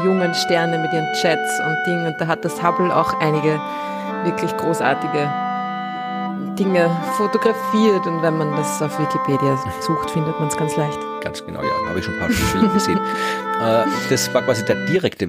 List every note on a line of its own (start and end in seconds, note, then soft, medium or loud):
0.00 0.16 C3 medium
0.00 0.24 G3 soft
0.00 0.17 E4 medium
0.00 0.18 E5 medium
0.17 2.53 D2 medium
0.17 0.93 F#4 medium
0.17 2.10 F#5 medium
0.93 2.15 A3 medium
0.93 1.32 C4 medium
0.93 2.55 F#4 medium
1.32 3.32 C4 soft
2.15 2.94 A3 soft
2.46 2.54 D4 soft
2.55 4.83 D2 medium
2.55 3.35 C4 medium
2.55 3.71 D4 soft
2.95 3.70 G3 soft
3.33 3.71 C4 medium
3.33 4.11 D4 medium
3.71 5.19 G3 soft
3.71 4.91 C4 medium
3.71 4.08 D4 soft
4.07 4.85 A3 medium
4.07 4.83 D4 medium
4.83 7.07 E3 medium
4.83 6.26 B3 medium
4.83 5.95 E4 medium
5.20 5.94 G3 medium
5.57 5.94 B3 medium
5.95 7.40 G3 medium
5.95 6.29 E4 medium
6.30 7.04 E4 medium
6.61 6.67 D4 medium
6.68 6.98 C4 medium
6.98 7.05 D4 medium
7.03 9.26 C3 medium
7.03 7.78 C4 loud
7.03 8.14 D4 medium
7.41 8.12 G3 medium
7.77 8.14 C4 medium
7.77 8.54 C4 medium
8.14 9.33 G3 soft
8.14 10.01 C4 soft
8.14 8.50 D4 medium
8.50 9.25 D4 medium
8.50 8.80 D4 medium
8.81 8.88 D4 medium
8.90 9.27 C4 medium
9.25 11.62 D2 medium
9.25 9.64 C4 medium
9.25 10.39 D4 medium
9.64 10.39 A3 medium
9.64 10.04 C4 medium
10.01 10.39 C4 soft
10.01 11.19 D4 medium
10.39 12.39 A3 soft
10.39 12.39 C4 soft
10.39 10.79 D4 medium
10.80 11.61 D4 soft
11.61 13.92 A2 medium
11.61 12.39 E4 medium
11.61 11.82 C5 medium
11.83 12.43 B4 medium
12.39 13.55 G3 medium
12.39 12.76 C4 medium
12.39 13.92 E4 medium
12.39 13.15 A4 medium
12.78 14.00 C4 medium
13.17 13.39 A4 medium
13.39 13.43 B4 medium
13.43 13.65 A4 medium
13.55 14.67 G3 soft
13.64 13.68 G4 medium
13.69 13.94 A4 medium
13.92 14.96 B2 medium
13.92 14.67 D4 medium
13.92 14.68 B4 medium
14.67 14.96 G3 medium
14.67 14.96 B3 medium
14.67 14.96 D4 medium
14.67 14.96 B4 medium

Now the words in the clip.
jungen Sterne mit ihren Jets und Dingen. Und da hat das Hubble auch einige wirklich großartige Dinge fotografiert und wenn man das auf Wikipedia sucht, findet man es ganz leicht. Ganz genau, ja, habe ich schon ein paar Bilder gesehen. äh, das war quasi der direkte